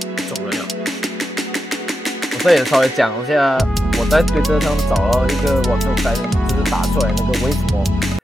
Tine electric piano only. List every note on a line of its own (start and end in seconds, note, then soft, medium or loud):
0.00 2.89 F#3 medium
0.00 2.90 A3 medium
0.00 2.91 B3 medium
0.00 2.92 E4 medium
0.00 2.93 G#4 medium
3.58 3.81 F#3 medium
3.58 3.83 A3 medium
3.58 3.83 B3 medium
3.58 3.84 E4 medium
3.58 3.84 G#4 medium
3.82 4.92 F#3 medium
3.82 4.93 A3 medium
3.82 4.94 B3 medium
3.87 4.95 E4 medium
3.87 4.96 G#4 loud
4.94 5.17 F#3 medium
4.94 5.19 A3 medium
4.94 5.20 B3 medium
4.94 5.20 E4 medium
4.94 5.21 G#4 medium
5.19 6.29 F#3 medium
5.19 6.30 A3 medium
5.19 6.30 B3 medium
5.24 6.31 E4 medium
5.24 6.32 G#5 medium
6.30 6.54 F#3 medium
6.30 6.55 A3 medium
6.30 6.56 B3 medium
6.30 6.56 E4 medium
6.30 6.57 G#4 medium
6.55 7.65 F#3 loud
6.55 7.66 A3 medium
6.55 7.67 B3 medium
6.60 7.68 E4 medium
6.60 7.68 A4 loud
7.67 7.90 F#3 medium
7.67 7.92 A3 medium
7.67 7.92 B3 medium
7.67 7.93 E4 medium
7.67 7.93 G#4 medium
7.91 8.19 F#3 medium
7.91 8.19 A3 medium
7.91 8.19 B3 medium
7.97 8.19 E4 medium
7.97 8.19 G#4 medium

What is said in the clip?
走人了。我这里稍微讲一下，我在推特上找到一个 Watford fan，就是打出来那个为什么